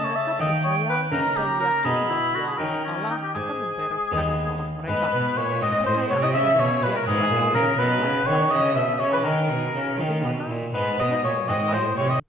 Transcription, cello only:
0, 0, Header, 1, 2, 480
1, 0, Start_track
1, 0, Key_signature, 5, "minor"
1, 0, Tempo, 485437
1, 392, Time_signature, 6, 3, 24, 8
1, 2316, Tempo, 505476
1, 5196, Tempo, 481541
1, 8076, Tempo, 493421
1, 11902, End_track
2, 0, Start_track
2, 0, Title_t, "Cello"
2, 0, Program_c, 0, 42
2, 0, Note_on_c, 0, 49, 77
2, 351, Note_off_c, 0, 49, 0
2, 389, Note_on_c, 0, 51, 72
2, 1067, Note_off_c, 0, 51, 0
2, 1105, Note_on_c, 0, 49, 74
2, 1786, Note_off_c, 0, 49, 0
2, 1826, Note_on_c, 0, 47, 75
2, 2513, Note_off_c, 0, 47, 0
2, 2556, Note_on_c, 0, 51, 70
2, 3239, Note_off_c, 0, 51, 0
2, 3274, Note_on_c, 0, 44, 63
2, 3963, Note_off_c, 0, 44, 0
2, 4001, Note_on_c, 0, 39, 61
2, 4690, Note_off_c, 0, 39, 0
2, 4728, Note_on_c, 0, 44, 66
2, 4804, Note_off_c, 0, 44, 0
2, 4958, Note_on_c, 0, 47, 64
2, 5183, Note_off_c, 0, 47, 0
2, 5189, Note_on_c, 0, 46, 67
2, 5432, Note_on_c, 0, 44, 74
2, 5447, Note_off_c, 0, 46, 0
2, 5669, Note_off_c, 0, 44, 0
2, 5675, Note_on_c, 0, 45, 69
2, 5914, Note_off_c, 0, 45, 0
2, 5921, Note_on_c, 0, 48, 70
2, 6159, Note_on_c, 0, 49, 80
2, 6174, Note_off_c, 0, 48, 0
2, 6389, Note_off_c, 0, 49, 0
2, 6395, Note_on_c, 0, 47, 68
2, 6629, Note_off_c, 0, 47, 0
2, 6635, Note_on_c, 0, 46, 65
2, 6715, Note_off_c, 0, 46, 0
2, 6880, Note_on_c, 0, 44, 84
2, 7116, Note_off_c, 0, 44, 0
2, 7122, Note_on_c, 0, 46, 66
2, 7353, Note_on_c, 0, 49, 75
2, 7368, Note_off_c, 0, 46, 0
2, 7584, Note_off_c, 0, 49, 0
2, 7590, Note_on_c, 0, 47, 77
2, 7824, Note_off_c, 0, 47, 0
2, 7830, Note_on_c, 0, 49, 72
2, 8069, Note_off_c, 0, 49, 0
2, 8076, Note_on_c, 0, 51, 67
2, 8305, Note_off_c, 0, 51, 0
2, 8311, Note_on_c, 0, 49, 73
2, 8549, Note_on_c, 0, 47, 66
2, 8564, Note_off_c, 0, 49, 0
2, 8787, Note_off_c, 0, 47, 0
2, 8793, Note_on_c, 0, 49, 61
2, 9031, Note_on_c, 0, 51, 67
2, 9046, Note_off_c, 0, 49, 0
2, 9273, Note_on_c, 0, 47, 61
2, 9288, Note_off_c, 0, 51, 0
2, 9509, Note_off_c, 0, 47, 0
2, 9515, Note_on_c, 0, 49, 61
2, 9757, Note_on_c, 0, 51, 70
2, 9772, Note_off_c, 0, 49, 0
2, 9994, Note_on_c, 0, 47, 61
2, 10009, Note_off_c, 0, 51, 0
2, 10233, Note_off_c, 0, 47, 0
2, 10239, Note_on_c, 0, 46, 60
2, 10476, Note_off_c, 0, 46, 0
2, 10482, Note_on_c, 0, 44, 71
2, 10720, Note_off_c, 0, 44, 0
2, 10725, Note_on_c, 0, 47, 68
2, 10960, Note_off_c, 0, 47, 0
2, 10966, Note_on_c, 0, 46, 62
2, 11044, Note_off_c, 0, 46, 0
2, 11205, Note_on_c, 0, 44, 72
2, 11441, Note_on_c, 0, 45, 67
2, 11455, Note_off_c, 0, 44, 0
2, 11672, Note_off_c, 0, 45, 0
2, 11678, Note_on_c, 0, 48, 71
2, 11902, Note_off_c, 0, 48, 0
2, 11902, End_track
0, 0, End_of_file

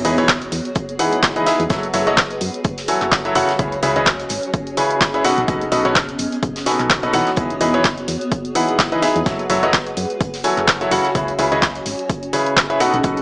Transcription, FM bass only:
0, 0, Header, 1, 2, 480
1, 0, Start_track
1, 0, Tempo, 472441
1, 1728, Time_signature, 4, 2, 24, 8
1, 13426, End_track
2, 0, Start_track
2, 0, Title_t, "FM bass"
2, 0, Program_c, 0, 39
2, 48, Note_on_c, 0, 28, 95
2, 477, Note_off_c, 0, 28, 0
2, 528, Note_on_c, 0, 40, 88
2, 622, Note_off_c, 0, 40, 0
2, 1623, Note_on_c, 0, 40, 92
2, 1696, Note_off_c, 0, 40, 0
2, 1729, Note_on_c, 0, 30, 102
2, 1904, Note_off_c, 0, 30, 0
2, 1968, Note_on_c, 0, 30, 103
2, 2397, Note_off_c, 0, 30, 0
2, 2449, Note_on_c, 0, 42, 85
2, 2542, Note_off_c, 0, 42, 0
2, 2689, Note_on_c, 0, 30, 100
2, 2782, Note_off_c, 0, 30, 0
2, 3063, Note_on_c, 0, 30, 91
2, 3357, Note_off_c, 0, 30, 0
2, 3409, Note_on_c, 0, 30, 102
2, 3502, Note_off_c, 0, 30, 0
2, 3649, Note_on_c, 0, 37, 101
2, 3824, Note_off_c, 0, 37, 0
2, 3889, Note_on_c, 0, 37, 99
2, 4317, Note_off_c, 0, 37, 0
2, 4369, Note_on_c, 0, 32, 90
2, 4462, Note_off_c, 0, 32, 0
2, 5463, Note_on_c, 0, 35, 95
2, 5536, Note_off_c, 0, 35, 0
2, 5569, Note_on_c, 0, 35, 96
2, 5744, Note_off_c, 0, 35, 0
2, 5810, Note_on_c, 0, 35, 103
2, 6238, Note_off_c, 0, 35, 0
2, 6290, Note_on_c, 0, 30, 88
2, 6383, Note_off_c, 0, 30, 0
2, 6529, Note_on_c, 0, 35, 97
2, 6622, Note_off_c, 0, 35, 0
2, 6903, Note_on_c, 0, 35, 90
2, 7197, Note_off_c, 0, 35, 0
2, 7249, Note_on_c, 0, 35, 100
2, 7342, Note_off_c, 0, 35, 0
2, 7490, Note_on_c, 0, 28, 100
2, 7665, Note_off_c, 0, 28, 0
2, 7729, Note_on_c, 0, 28, 99
2, 8157, Note_off_c, 0, 28, 0
2, 8209, Note_on_c, 0, 40, 87
2, 8302, Note_off_c, 0, 40, 0
2, 9303, Note_on_c, 0, 40, 96
2, 9376, Note_off_c, 0, 40, 0
2, 9409, Note_on_c, 0, 30, 103
2, 9584, Note_off_c, 0, 30, 0
2, 9649, Note_on_c, 0, 30, 102
2, 10077, Note_off_c, 0, 30, 0
2, 10129, Note_on_c, 0, 42, 89
2, 10222, Note_off_c, 0, 42, 0
2, 10369, Note_on_c, 0, 30, 95
2, 10462, Note_off_c, 0, 30, 0
2, 10743, Note_on_c, 0, 30, 93
2, 11037, Note_off_c, 0, 30, 0
2, 11089, Note_on_c, 0, 30, 94
2, 11182, Note_off_c, 0, 30, 0
2, 11329, Note_on_c, 0, 37, 104
2, 11504, Note_off_c, 0, 37, 0
2, 11569, Note_on_c, 0, 37, 99
2, 11997, Note_off_c, 0, 37, 0
2, 12049, Note_on_c, 0, 32, 89
2, 12142, Note_off_c, 0, 32, 0
2, 13143, Note_on_c, 0, 35, 95
2, 13216, Note_off_c, 0, 35, 0
2, 13249, Note_on_c, 0, 35, 102
2, 13424, Note_off_c, 0, 35, 0
2, 13426, End_track
0, 0, End_of_file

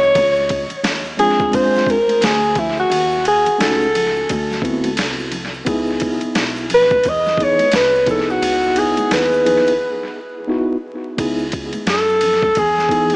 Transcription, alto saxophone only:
0, 0, Header, 1, 2, 480
1, 0, Start_track
1, 0, Key_signature, 4, "minor"
1, 0, Tempo, 689655
1, 106, Time_signature, 4, 2, 24, 8
1, 9155, End_track
2, 0, Start_track
2, 0, Title_t, "Alto saxophone"
2, 0, Program_c, 0, 65
2, 0, Note_on_c, 0, 73, 100
2, 568, Note_off_c, 0, 73, 0
2, 830, Note_on_c, 0, 68, 103
2, 1077, Note_on_c, 0, 72, 97
2, 1087, Note_off_c, 0, 68, 0
2, 1327, Note_on_c, 0, 70, 100
2, 1338, Note_off_c, 0, 72, 0
2, 1560, Note_on_c, 0, 68, 98
2, 1571, Note_off_c, 0, 70, 0
2, 1801, Note_on_c, 0, 64, 82
2, 1812, Note_off_c, 0, 68, 0
2, 1940, Note_off_c, 0, 64, 0
2, 1945, Note_on_c, 0, 66, 98
2, 2249, Note_off_c, 0, 66, 0
2, 2279, Note_on_c, 0, 68, 101
2, 2496, Note_off_c, 0, 68, 0
2, 2515, Note_on_c, 0, 69, 83
2, 3202, Note_off_c, 0, 69, 0
2, 4691, Note_on_c, 0, 71, 118
2, 4930, Note_on_c, 0, 75, 105
2, 4941, Note_off_c, 0, 71, 0
2, 5170, Note_on_c, 0, 73, 113
2, 5181, Note_off_c, 0, 75, 0
2, 5393, Note_off_c, 0, 73, 0
2, 5397, Note_on_c, 0, 71, 102
2, 5615, Note_off_c, 0, 71, 0
2, 5642, Note_on_c, 0, 69, 87
2, 5783, Note_on_c, 0, 66, 102
2, 5794, Note_off_c, 0, 69, 0
2, 6116, Note_on_c, 0, 68, 99
2, 6126, Note_off_c, 0, 66, 0
2, 6354, Note_on_c, 0, 71, 94
2, 6365, Note_off_c, 0, 68, 0
2, 7070, Note_off_c, 0, 71, 0
2, 8279, Note_on_c, 0, 69, 102
2, 8763, Note_on_c, 0, 68, 102
2, 8773, Note_off_c, 0, 69, 0
2, 9155, Note_off_c, 0, 68, 0
2, 9155, End_track
0, 0, End_of_file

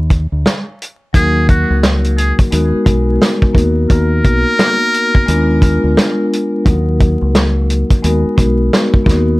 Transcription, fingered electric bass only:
0, 0, Header, 1, 3, 480
1, 0, Start_track
1, 0, Key_signature, -6, "minor"
1, 0, Tempo, 689655
1, 793, Time_signature, 4, 2, 24, 8
1, 6538, End_track
2, 0, Start_track
2, 0, Title_t, "Fingered electric bass"
2, 0, Program_c, 0, 33
2, 0, Note_on_c, 0, 39, 104
2, 179, Note_off_c, 0, 39, 0
2, 223, Note_on_c, 0, 38, 81
2, 305, Note_off_c, 0, 38, 0
2, 796, Note_on_c, 0, 39, 104
2, 1139, Note_off_c, 0, 39, 0
2, 1184, Note_on_c, 0, 37, 87
2, 1609, Note_off_c, 0, 37, 0
2, 1757, Note_on_c, 0, 39, 102
2, 1886, Note_off_c, 0, 39, 0
2, 1993, Note_on_c, 0, 35, 82
2, 2206, Note_off_c, 0, 35, 0
2, 2469, Note_on_c, 0, 39, 97
2, 2684, Note_off_c, 0, 39, 0
2, 2716, Note_on_c, 0, 39, 105
2, 2928, Note_off_c, 0, 39, 0
2, 2957, Note_on_c, 0, 35, 85
2, 3086, Note_off_c, 0, 35, 0
2, 3676, Note_on_c, 0, 39, 106
2, 4019, Note_off_c, 0, 39, 0
2, 4062, Note_on_c, 0, 38, 84
2, 4144, Note_off_c, 0, 38, 0
2, 4635, Note_on_c, 0, 39, 105
2, 4978, Note_off_c, 0, 39, 0
2, 5023, Note_on_c, 0, 37, 86
2, 5448, Note_off_c, 0, 37, 0
2, 5596, Note_on_c, 0, 39, 106
2, 5725, Note_off_c, 0, 39, 0
2, 5832, Note_on_c, 0, 35, 83
2, 6046, Note_off_c, 0, 35, 0
2, 6309, Note_on_c, 0, 39, 100
2, 6524, Note_off_c, 0, 39, 0
2, 6538, End_track
3, 0, Start_track
3, 0, Title_t, "Muted fingered electric bass strokes"
3, 1904, Note_on_c, 9, 29, 46
3, 1974, Note_off_c, 9, 29, 0
3, 5743, Note_on_c, 9, 29, 49
3, 5812, Note_off_c, 9, 29, 0
3, 6538, End_track
0, 0, End_of_file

